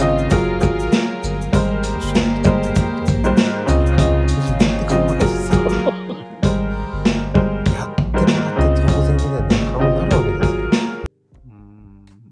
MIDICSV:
0, 0, Header, 1, 5, 480
1, 0, Start_track
1, 0, Key_signature, -4, "major"
1, 0, Tempo, 612245
1, 1203, Time_signature, 4, 2, 24, 8
1, 8673, End_track
2, 0, Start_track
2, 0, Title_t, "String section"
2, 0, Program_c, 0, 48
2, 0, Note_on_c, 0, 49, 81
2, 0, Note_on_c, 0, 60, 69
2, 0, Note_on_c, 0, 63, 77
2, 0, Note_on_c, 0, 65, 87
2, 229, Note_off_c, 0, 49, 0
2, 229, Note_off_c, 0, 60, 0
2, 229, Note_off_c, 0, 63, 0
2, 246, Note_on_c, 0, 68, 64
2, 247, Note_on_c, 0, 54, 83
2, 247, Note_on_c, 0, 70, 88
2, 1179, Note_off_c, 0, 65, 0
2, 1193, Note_off_c, 0, 70, 0
2, 1195, Note_off_c, 0, 68, 0
2, 1196, Note_off_c, 0, 54, 0
2, 1202, Note_on_c, 0, 58, 76
2, 1202, Note_on_c, 0, 67, 77
2, 1202, Note_on_c, 0, 72, 80
2, 1203, Note_on_c, 0, 70, 72
2, 2866, Note_off_c, 0, 58, 0
2, 2866, Note_off_c, 0, 67, 0
2, 2866, Note_off_c, 0, 70, 0
2, 2866, Note_off_c, 0, 72, 0
2, 2881, Note_on_c, 0, 60, 70
2, 2881, Note_on_c, 0, 63, 68
2, 2881, Note_on_c, 0, 65, 81
2, 2882, Note_on_c, 0, 49, 89
2, 4070, Note_off_c, 0, 49, 0
2, 4070, Note_off_c, 0, 60, 0
2, 4070, Note_off_c, 0, 63, 0
2, 4070, Note_off_c, 0, 65, 0
2, 4080, Note_on_c, 0, 70, 91
2, 4081, Note_on_c, 0, 54, 73
2, 4081, Note_on_c, 0, 65, 72
2, 4081, Note_on_c, 0, 68, 72
2, 5032, Note_off_c, 0, 54, 0
2, 5032, Note_off_c, 0, 65, 0
2, 5032, Note_off_c, 0, 68, 0
2, 5032, Note_off_c, 0, 70, 0
2, 8673, End_track
3, 0, Start_track
3, 0, Title_t, "Upright piano"
3, 0, Program_c, 1, 0
3, 0, Note_on_c, 1, 49, 87
3, 0, Note_on_c, 1, 60, 92
3, 5, Note_on_c, 1, 65, 85
3, 12, Note_on_c, 1, 75, 110
3, 229, Note_off_c, 1, 65, 0
3, 235, Note_on_c, 1, 54, 94
3, 238, Note_off_c, 1, 49, 0
3, 241, Note_off_c, 1, 60, 0
3, 241, Note_on_c, 1, 65, 86
3, 248, Note_off_c, 1, 75, 0
3, 248, Note_on_c, 1, 68, 91
3, 255, Note_on_c, 1, 70, 102
3, 412, Note_off_c, 1, 54, 0
3, 415, Note_off_c, 1, 65, 0
3, 419, Note_off_c, 1, 68, 0
3, 422, Note_off_c, 1, 70, 0
3, 466, Note_on_c, 1, 54, 94
3, 473, Note_on_c, 1, 65, 89
3, 479, Note_on_c, 1, 68, 94
3, 486, Note_on_c, 1, 70, 99
3, 1041, Note_off_c, 1, 54, 0
3, 1044, Note_off_c, 1, 65, 0
3, 1047, Note_off_c, 1, 68, 0
3, 1051, Note_off_c, 1, 70, 0
3, 1195, Note_on_c, 1, 56, 95
3, 1202, Note_on_c, 1, 55, 85
3, 1208, Note_on_c, 1, 70, 91
3, 1215, Note_on_c, 1, 72, 97
3, 1873, Note_off_c, 1, 56, 0
3, 1876, Note_off_c, 1, 55, 0
3, 1879, Note_off_c, 1, 70, 0
3, 1883, Note_off_c, 1, 72, 0
3, 1915, Note_on_c, 1, 56, 99
3, 1922, Note_on_c, 1, 55, 84
3, 1928, Note_on_c, 1, 70, 87
3, 1935, Note_on_c, 1, 72, 103
3, 2368, Note_off_c, 1, 56, 0
3, 2372, Note_off_c, 1, 55, 0
3, 2375, Note_off_c, 1, 70, 0
3, 2378, Note_off_c, 1, 72, 0
3, 2538, Note_on_c, 1, 44, 105
3, 2545, Note_on_c, 1, 55, 89
3, 2552, Note_on_c, 1, 70, 87
3, 2558, Note_on_c, 1, 72, 108
3, 2856, Note_off_c, 1, 44, 0
3, 2859, Note_off_c, 1, 55, 0
3, 2862, Note_off_c, 1, 70, 0
3, 2866, Note_off_c, 1, 72, 0
3, 2870, Note_on_c, 1, 49, 97
3, 2877, Note_on_c, 1, 60, 98
3, 2884, Note_on_c, 1, 65, 91
3, 2890, Note_on_c, 1, 75, 104
3, 3102, Note_off_c, 1, 49, 0
3, 3105, Note_off_c, 1, 60, 0
3, 3108, Note_off_c, 1, 65, 0
3, 3111, Note_off_c, 1, 75, 0
3, 3113, Note_on_c, 1, 49, 90
3, 3120, Note_on_c, 1, 60, 80
3, 3127, Note_on_c, 1, 65, 88
3, 3133, Note_on_c, 1, 75, 98
3, 3792, Note_off_c, 1, 49, 0
3, 3796, Note_off_c, 1, 60, 0
3, 3799, Note_off_c, 1, 65, 0
3, 3802, Note_off_c, 1, 75, 0
3, 3833, Note_on_c, 1, 49, 87
3, 3839, Note_on_c, 1, 60, 93
3, 3846, Note_on_c, 1, 65, 90
3, 3853, Note_on_c, 1, 75, 106
3, 4071, Note_off_c, 1, 65, 0
3, 4076, Note_on_c, 1, 54, 98
3, 4078, Note_off_c, 1, 49, 0
3, 4081, Note_off_c, 1, 60, 0
3, 4083, Note_on_c, 1, 65, 87
3, 4088, Note_off_c, 1, 75, 0
3, 4089, Note_on_c, 1, 68, 87
3, 4096, Note_on_c, 1, 70, 99
3, 4253, Note_off_c, 1, 54, 0
3, 4256, Note_off_c, 1, 65, 0
3, 4260, Note_off_c, 1, 68, 0
3, 4263, Note_off_c, 1, 70, 0
3, 4309, Note_on_c, 1, 54, 94
3, 4315, Note_on_c, 1, 65, 90
3, 4322, Note_on_c, 1, 68, 93
3, 4328, Note_on_c, 1, 70, 101
3, 4556, Note_off_c, 1, 54, 0
3, 4559, Note_off_c, 1, 65, 0
3, 4562, Note_off_c, 1, 68, 0
3, 4566, Note_off_c, 1, 70, 0
3, 5037, Note_on_c, 1, 56, 89
3, 5044, Note_on_c, 1, 55, 81
3, 5050, Note_on_c, 1, 70, 82
3, 5057, Note_on_c, 1, 72, 92
3, 5714, Note_off_c, 1, 56, 0
3, 5717, Note_off_c, 1, 55, 0
3, 5720, Note_off_c, 1, 70, 0
3, 5724, Note_off_c, 1, 72, 0
3, 5757, Note_on_c, 1, 56, 95
3, 5763, Note_on_c, 1, 55, 80
3, 5769, Note_on_c, 1, 70, 81
3, 5777, Note_on_c, 1, 72, 96
3, 6209, Note_off_c, 1, 56, 0
3, 6213, Note_off_c, 1, 55, 0
3, 6216, Note_off_c, 1, 70, 0
3, 6219, Note_off_c, 1, 72, 0
3, 6380, Note_on_c, 1, 44, 101
3, 6387, Note_on_c, 1, 55, 85
3, 6394, Note_on_c, 1, 70, 86
3, 6400, Note_on_c, 1, 72, 100
3, 6697, Note_off_c, 1, 44, 0
3, 6700, Note_off_c, 1, 55, 0
3, 6704, Note_off_c, 1, 70, 0
3, 6707, Note_off_c, 1, 72, 0
3, 6711, Note_on_c, 1, 49, 98
3, 6718, Note_on_c, 1, 60, 91
3, 6724, Note_on_c, 1, 65, 85
3, 6731, Note_on_c, 1, 75, 102
3, 6942, Note_off_c, 1, 49, 0
3, 6945, Note_off_c, 1, 60, 0
3, 6948, Note_off_c, 1, 65, 0
3, 6952, Note_off_c, 1, 75, 0
3, 6955, Note_on_c, 1, 49, 87
3, 6961, Note_on_c, 1, 60, 77
3, 6968, Note_on_c, 1, 65, 88
3, 6974, Note_on_c, 1, 75, 92
3, 7633, Note_off_c, 1, 49, 0
3, 7636, Note_off_c, 1, 60, 0
3, 7639, Note_off_c, 1, 65, 0
3, 7642, Note_off_c, 1, 75, 0
3, 7673, Note_on_c, 1, 49, 80
3, 7680, Note_on_c, 1, 60, 90
3, 7686, Note_on_c, 1, 65, 85
3, 7693, Note_on_c, 1, 75, 106
3, 7910, Note_off_c, 1, 65, 0
3, 7915, Note_on_c, 1, 54, 93
3, 7918, Note_off_c, 1, 49, 0
3, 7921, Note_on_c, 1, 65, 85
3, 7922, Note_off_c, 1, 60, 0
3, 7928, Note_off_c, 1, 75, 0
3, 7928, Note_on_c, 1, 68, 86
3, 7935, Note_on_c, 1, 70, 100
3, 8092, Note_off_c, 1, 54, 0
3, 8096, Note_off_c, 1, 65, 0
3, 8099, Note_off_c, 1, 68, 0
3, 8102, Note_off_c, 1, 70, 0
3, 8147, Note_on_c, 1, 54, 88
3, 8154, Note_on_c, 1, 65, 85
3, 8160, Note_on_c, 1, 68, 91
3, 8167, Note_on_c, 1, 70, 100
3, 8673, Note_off_c, 1, 54, 0
3, 8673, Note_off_c, 1, 65, 0
3, 8673, Note_off_c, 1, 68, 0
3, 8673, Note_off_c, 1, 70, 0
3, 8673, End_track
4, 0, Start_track
4, 0, Title_t, "Sub bass"
4, 0, Program_c, 2, 38
4, 0, Note_on_c, 2, 32, 92
4, 216, Note_off_c, 2, 32, 0
4, 248, Note_on_c, 2, 30, 104
4, 497, Note_on_c, 2, 32, 93
4, 508, Note_off_c, 2, 30, 0
4, 689, Note_off_c, 2, 32, 0
4, 965, Note_on_c, 2, 31, 88
4, 1162, Note_off_c, 2, 31, 0
4, 1203, Note_on_c, 2, 32, 111
4, 1519, Note_off_c, 2, 32, 0
4, 1588, Note_on_c, 2, 31, 96
4, 2135, Note_off_c, 2, 31, 0
4, 2416, Note_on_c, 2, 34, 97
4, 2608, Note_off_c, 2, 34, 0
4, 2885, Note_on_c, 2, 37, 102
4, 3398, Note_off_c, 2, 37, 0
4, 3508, Note_on_c, 2, 32, 93
4, 4055, Note_off_c, 2, 32, 0
4, 4089, Note_on_c, 2, 30, 106
4, 4337, Note_on_c, 2, 32, 91
4, 4349, Note_off_c, 2, 30, 0
4, 4529, Note_off_c, 2, 32, 0
4, 5043, Note_on_c, 2, 32, 104
4, 5359, Note_off_c, 2, 32, 0
4, 5429, Note_on_c, 2, 31, 91
4, 5976, Note_off_c, 2, 31, 0
4, 6257, Note_on_c, 2, 34, 93
4, 6449, Note_off_c, 2, 34, 0
4, 6726, Note_on_c, 2, 37, 101
4, 7239, Note_off_c, 2, 37, 0
4, 7351, Note_on_c, 2, 32, 89
4, 7896, Note_off_c, 2, 32, 0
4, 7930, Note_on_c, 2, 30, 102
4, 8178, Note_on_c, 2, 32, 90
4, 8189, Note_off_c, 2, 30, 0
4, 8369, Note_off_c, 2, 32, 0
4, 8647, Note_on_c, 2, 31, 88
4, 8673, Note_off_c, 2, 31, 0
4, 8673, End_track
5, 0, Start_track
5, 0, Title_t, "Drums"
5, 7, Note_on_c, 9, 82, 53
5, 85, Note_off_c, 9, 82, 0
5, 143, Note_on_c, 9, 82, 50
5, 221, Note_off_c, 9, 82, 0
5, 237, Note_on_c, 9, 82, 79
5, 240, Note_on_c, 9, 42, 78
5, 247, Note_on_c, 9, 36, 92
5, 316, Note_off_c, 9, 82, 0
5, 319, Note_off_c, 9, 42, 0
5, 325, Note_off_c, 9, 36, 0
5, 475, Note_on_c, 9, 82, 54
5, 495, Note_off_c, 9, 82, 0
5, 495, Note_on_c, 9, 36, 93
5, 495, Note_on_c, 9, 82, 60
5, 573, Note_off_c, 9, 82, 0
5, 574, Note_off_c, 9, 36, 0
5, 622, Note_on_c, 9, 82, 56
5, 701, Note_off_c, 9, 82, 0
5, 721, Note_on_c, 9, 82, 75
5, 724, Note_on_c, 9, 38, 114
5, 731, Note_on_c, 9, 42, 79
5, 800, Note_off_c, 9, 82, 0
5, 802, Note_off_c, 9, 38, 0
5, 809, Note_off_c, 9, 42, 0
5, 961, Note_on_c, 9, 82, 48
5, 970, Note_off_c, 9, 82, 0
5, 970, Note_on_c, 9, 82, 58
5, 1048, Note_off_c, 9, 82, 0
5, 1108, Note_on_c, 9, 82, 53
5, 1187, Note_off_c, 9, 82, 0
5, 1201, Note_on_c, 9, 36, 112
5, 1206, Note_on_c, 9, 82, 72
5, 1207, Note_on_c, 9, 42, 101
5, 1280, Note_off_c, 9, 36, 0
5, 1284, Note_off_c, 9, 82, 0
5, 1285, Note_off_c, 9, 42, 0
5, 1438, Note_on_c, 9, 42, 54
5, 1438, Note_on_c, 9, 82, 54
5, 1440, Note_off_c, 9, 82, 0
5, 1440, Note_on_c, 9, 82, 46
5, 1517, Note_off_c, 9, 42, 0
5, 1518, Note_off_c, 9, 82, 0
5, 1580, Note_on_c, 9, 82, 51
5, 1658, Note_off_c, 9, 82, 0
5, 1685, Note_on_c, 9, 82, 72
5, 1687, Note_on_c, 9, 42, 85
5, 1688, Note_on_c, 9, 38, 108
5, 1763, Note_off_c, 9, 82, 0
5, 1765, Note_off_c, 9, 42, 0
5, 1766, Note_off_c, 9, 38, 0
5, 1913, Note_on_c, 9, 82, 59
5, 1923, Note_on_c, 9, 36, 94
5, 1929, Note_off_c, 9, 82, 0
5, 1929, Note_on_c, 9, 82, 53
5, 2001, Note_off_c, 9, 36, 0
5, 2007, Note_off_c, 9, 82, 0
5, 2064, Note_on_c, 9, 82, 50
5, 2142, Note_off_c, 9, 82, 0
5, 2158, Note_on_c, 9, 82, 81
5, 2159, Note_on_c, 9, 42, 80
5, 2166, Note_on_c, 9, 36, 95
5, 2236, Note_off_c, 9, 82, 0
5, 2238, Note_off_c, 9, 42, 0
5, 2245, Note_off_c, 9, 36, 0
5, 2396, Note_on_c, 9, 82, 52
5, 2415, Note_off_c, 9, 82, 0
5, 2415, Note_on_c, 9, 36, 98
5, 2415, Note_on_c, 9, 42, 59
5, 2415, Note_on_c, 9, 82, 59
5, 2493, Note_off_c, 9, 36, 0
5, 2493, Note_off_c, 9, 42, 0
5, 2493, Note_off_c, 9, 82, 0
5, 2542, Note_on_c, 9, 82, 54
5, 2620, Note_off_c, 9, 82, 0
5, 2643, Note_on_c, 9, 38, 116
5, 2643, Note_on_c, 9, 82, 73
5, 2650, Note_on_c, 9, 42, 81
5, 2721, Note_off_c, 9, 82, 0
5, 2722, Note_off_c, 9, 38, 0
5, 2729, Note_off_c, 9, 42, 0
5, 2882, Note_on_c, 9, 82, 49
5, 2890, Note_off_c, 9, 82, 0
5, 2890, Note_on_c, 9, 82, 56
5, 2968, Note_off_c, 9, 82, 0
5, 3029, Note_on_c, 9, 82, 52
5, 3107, Note_off_c, 9, 82, 0
5, 3121, Note_on_c, 9, 36, 113
5, 3125, Note_on_c, 9, 82, 71
5, 3126, Note_on_c, 9, 42, 107
5, 3200, Note_off_c, 9, 36, 0
5, 3204, Note_off_c, 9, 82, 0
5, 3205, Note_off_c, 9, 42, 0
5, 3358, Note_on_c, 9, 42, 55
5, 3358, Note_on_c, 9, 82, 56
5, 3361, Note_off_c, 9, 82, 0
5, 3361, Note_on_c, 9, 82, 46
5, 3437, Note_off_c, 9, 42, 0
5, 3439, Note_off_c, 9, 82, 0
5, 3500, Note_on_c, 9, 82, 53
5, 3579, Note_off_c, 9, 82, 0
5, 3606, Note_on_c, 9, 82, 75
5, 3607, Note_on_c, 9, 42, 85
5, 3608, Note_on_c, 9, 38, 107
5, 3684, Note_off_c, 9, 82, 0
5, 3686, Note_off_c, 9, 42, 0
5, 3687, Note_off_c, 9, 38, 0
5, 3833, Note_on_c, 9, 82, 58
5, 3849, Note_off_c, 9, 82, 0
5, 3849, Note_on_c, 9, 82, 55
5, 3927, Note_off_c, 9, 82, 0
5, 3985, Note_on_c, 9, 82, 50
5, 4063, Note_off_c, 9, 82, 0
5, 4078, Note_on_c, 9, 82, 77
5, 4080, Note_on_c, 9, 42, 80
5, 4087, Note_on_c, 9, 36, 90
5, 4157, Note_off_c, 9, 82, 0
5, 4159, Note_off_c, 9, 42, 0
5, 4166, Note_off_c, 9, 36, 0
5, 4317, Note_on_c, 9, 82, 53
5, 4335, Note_off_c, 9, 82, 0
5, 4335, Note_on_c, 9, 42, 59
5, 4335, Note_on_c, 9, 82, 58
5, 4336, Note_on_c, 9, 36, 93
5, 4413, Note_off_c, 9, 42, 0
5, 4413, Note_off_c, 9, 82, 0
5, 4414, Note_off_c, 9, 36, 0
5, 4463, Note_on_c, 9, 82, 56
5, 4476, Note_on_c, 9, 38, 35
5, 4542, Note_off_c, 9, 82, 0
5, 4554, Note_off_c, 9, 38, 0
5, 5042, Note_on_c, 9, 36, 106
5, 5047, Note_on_c, 9, 42, 102
5, 5121, Note_off_c, 9, 36, 0
5, 5126, Note_off_c, 9, 42, 0
5, 5528, Note_on_c, 9, 42, 82
5, 5529, Note_on_c, 9, 38, 102
5, 5606, Note_off_c, 9, 42, 0
5, 5607, Note_off_c, 9, 38, 0
5, 5765, Note_on_c, 9, 36, 89
5, 5843, Note_off_c, 9, 36, 0
5, 6001, Note_on_c, 9, 42, 75
5, 6008, Note_on_c, 9, 36, 93
5, 6079, Note_off_c, 9, 42, 0
5, 6086, Note_off_c, 9, 36, 0
5, 6256, Note_on_c, 9, 36, 92
5, 6335, Note_off_c, 9, 36, 0
5, 6484, Note_on_c, 9, 38, 115
5, 6491, Note_on_c, 9, 42, 81
5, 6563, Note_off_c, 9, 38, 0
5, 6570, Note_off_c, 9, 42, 0
5, 6963, Note_on_c, 9, 36, 113
5, 6968, Note_on_c, 9, 42, 104
5, 7041, Note_off_c, 9, 36, 0
5, 7047, Note_off_c, 9, 42, 0
5, 7200, Note_on_c, 9, 42, 53
5, 7278, Note_off_c, 9, 42, 0
5, 7448, Note_on_c, 9, 42, 80
5, 7449, Note_on_c, 9, 38, 104
5, 7527, Note_off_c, 9, 42, 0
5, 7528, Note_off_c, 9, 38, 0
5, 7922, Note_on_c, 9, 42, 74
5, 7928, Note_on_c, 9, 36, 88
5, 8000, Note_off_c, 9, 42, 0
5, 8007, Note_off_c, 9, 36, 0
5, 8176, Note_on_c, 9, 42, 59
5, 8177, Note_on_c, 9, 36, 92
5, 8254, Note_off_c, 9, 42, 0
5, 8255, Note_off_c, 9, 36, 0
5, 8404, Note_on_c, 9, 38, 114
5, 8411, Note_on_c, 9, 42, 76
5, 8483, Note_off_c, 9, 38, 0
5, 8490, Note_off_c, 9, 42, 0
5, 8673, End_track
0, 0, End_of_file